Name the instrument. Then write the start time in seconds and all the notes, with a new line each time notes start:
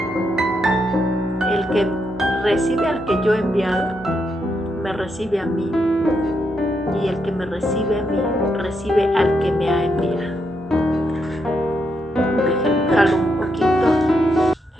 grand piano
Already playing: A1 F#3 C4 E4 A5 B5 C6 A6 B6 C7
0.15 F#3 C4 E4
0.38 B5 B6
0.64 B1 A5 A6
0.93 F#3 C4 D#4
1.41 F#5 F#6
1.69 F#3 C4 D#4
2.20 C2 G5 G6
2.51 E3 C4 E4
2.78 E5 E6
3.08 B1 D#5 D#6
3.41 F#3 A3 B3
3.72 F#5 F#6
4.05 E2 E5 E6
4.41 E3 G3 B3
5.42 E3 G3 B3
5.73 E4
6.00 C1
6.05 C2 D#4 G4 C5 D#5
6.58 D4
6.87 D1 D2 G4 B4 F5
7.63 C1 C2 C4
8.08 D4
8.18 C4
8.24 A#3
8.34 C4
8.40 G3 G4 C5 D#5
8.89 G4
9.17 D#1 D#2 G4 A#4 D#5
9.67 F4
9.97 F1 F2 G#4 A#4 D5
10.70 D#1 D#2 D#4
11.45 A#3 G4 A#4 D#5
12.16 C1 C2 B3 G4 C5 E5
12.38 C4
12.65 D4
12.89 A0 A1 E4 F#4 C5 F#5
13.61 A0 A1 F#4
13.86 D#4
14.09 E4
14.36 F#4 B4 D#5